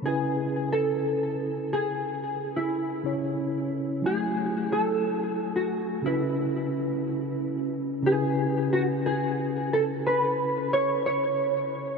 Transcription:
<<
  \new Staff \with { instrumentName = "Hollow-body jazz guitar" } { \time 4/4 \key cis \minor \tempo 4 = 60 \tuplet 3/2 { gis'4 a'8~ a'4 gis'8~ } gis'8 e'4 r8 | \tuplet 3/2 { gis'4 a'8~ } a'8 fis'8 e'4. r8 | \tuplet 3/2 { gis'4 fis'8 gis'4 a'8 b'4 cis''8 } cis''8. r16 | }
  \new Staff \with { instrumentName = "Tine electric piano" } { \time 4/4 \key cis \minor <cis cis' e' b'>2. <cis cis' e' cis''>4 | <fis a e' gis''>2 <cis cis' e' b'>2 | <cis cis' dis' e' b'>1 | }
>>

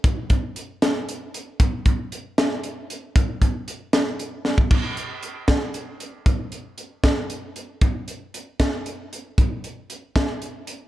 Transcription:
\new DrumStaff \with { instrumentName = "Drums" } \drummode { \time 6/8 \tempo 4. = 77 <hh bd>8 <hh bd>8 hh8 <hh sn>8 hh8 hh8 | <hh bd>8 <hh bd>8 hh8 <hh sn>8 hh8 hh8 | <hh bd>8 <hh bd>8 hh8 <hh sn>8 hh8 sn16 bd16 | <cymc bd>8 hh8 hh8 <hh bd sn>8 hh8 hh8 |
<hh bd>8 hh8 hh8 <hh bd sn>8 hh8 hh8 | <hh bd>8 hh8 hh8 <hh bd sn>8 hh8 hh8 | <hh bd>8 hh8 hh8 <hh bd sn>8 hh8 hh8 | }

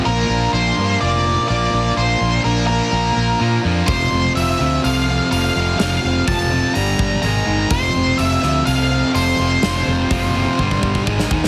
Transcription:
<<
  \new Staff \with { instrumentName = "Lead electric guitar" } { \time 4/4 \key f \mixolydian \tempo 4 = 125 bes'4 c''4 d''4 d''4 | c''4 bes'8 bes'2 r8 | c''4 e''4 f''4 f''4 | f''4 a''4 bes''4 bes''4 |
c''4 e''4 f''4 c''4~ | c''2. r4 | }
  \new Staff \with { instrumentName = "Clean electric guitar" } { \time 4/4 \key f \mixolydian bes8 d'8 d'8 bes8 f'8 bes8 f'8 d'8 | bes8 d'8 d'8 bes8 f'8 bes8 f'8 d'8 | f8 c'8 f'8 c'8 a'8 c'8 a'8 f'8 | f8 c'8 f'8 c'8 g8 g8 aes8 ees'8 |
f8 c'8 f'8 c'8 a'8 c'8 a'8 f'8 | f8 c'8 f'8 c'8 g8 g8 aes8 ees'8 | }
  \new Staff \with { instrumentName = "Distorted electric guitar" } { \clef bass \time 4/4 \key f \mixolydian <bes, f bes>4 <bes, f bes>8 <bes, f bes>8 <bes, f bes>4 <bes, f bes>8 <bes, f bes>8 | <bes, f bes>4 <bes, f bes>8 <bes, f bes>8 <bes, f bes>4 <bes, f bes>8 <bes, f bes>8 | <f, c f>4 <f, c f>8 <f, c f>8 <f, c f>4 <f, c f>8 <f, c f>8 | <f, c f>4 <f, c f>8 <f, c f>8 <g, d g>4 <aes, ees aes>8 <aes, ees aes>8 |
<f, c f>4 <f, c f>8 <f, c f>8 <f, c f>4 <f, c f>8 <f, c f>8 | <f, c f>4 <f, c f>8 <f, c f>8 <g, d g>4 <aes, ees aes>8 <aes, ees aes>8 | }
  \new Staff \with { instrumentName = "Fingered electric bass" } { \clef bass \time 4/4 \key f \mixolydian bes,,8 bes,,8 bes,,8 g,8 f,,4 bes,,8 bes,,8 | bes,,8 bes,,8 bes,,4 bes,,8 bes,,8 bes,8 f,8 | f,,8 f,,8 f,,8 d,8 c,4 f,,8 f,,8 | f,,8 f,,8 f,,4 g,,8 g,,8 aes,,8 g,,8 |
f,,8 f,,8 f,,8 d,8 c,4 f,,8 f,,8 | f,,8 f,,8 fis,,4 g,,8 g,,8 aes,,8 ees,8 | }
  \new DrumStaff \with { instrumentName = "Drums" } \drummode { \time 4/4 r4 r4 r4 r4 | r4 r4 r4 r4 | <hho bd>4 hho4 hho4 hho4 | <hho sn>4 <hho bd>4 hho8 bd8 hho4 |
<hho bd>4 hho8 sn8 hho4 hho4 | <hho sn>4 <hho bd>4 bd16 bd16 bd16 bd16 bd16 sn16 bd16 sn16 | }
>>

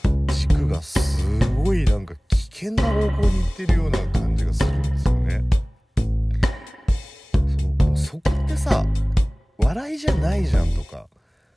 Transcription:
<<
  \new Staff \with { instrumentName = "Fingered electric bass" } { \clef bass \time 4/4 \key cis \phrygian \tempo 4 = 66 cis,8 d,16 r16 cis,8 gis,,8 r4 cis,8 e,,16 r16 | fis,,8 a,,8 cis,8 b,,8 r8 a,,8 r4 | cis,8 d,16 r16 cis,8 gis,,8 r4 cis,8 e,,16 r16 | }
  \new DrumStaff \with { instrumentName = "Drums" } \drummode { \time 4/4 <hh bd>16 <hh ss>16 <hh bd>16 hh16 <hh bd ss>16 hh16 <hh bd ss>16 hh16 <hh bd>8 <hh bd>8 <hh bd ss>16 hh16 <hho bd>8 | <hh bd>16 <hh ss>16 <hh bd>16 hh16 <hh bd ss>16 hh16 <hh bd>16 hh16 <hh bd>8 <hh bd>8 <hh bd ss>16 hh16 <hho bd>8 | <hh bd>16 hh16 <hh bd>16 hh16 <hh bd ss>16 hh16 <hh bd ss>16 hh16 <hh bd>8 <hh bd>8 <hh bd ss>16 hh16 <hho bd>8 | }
>>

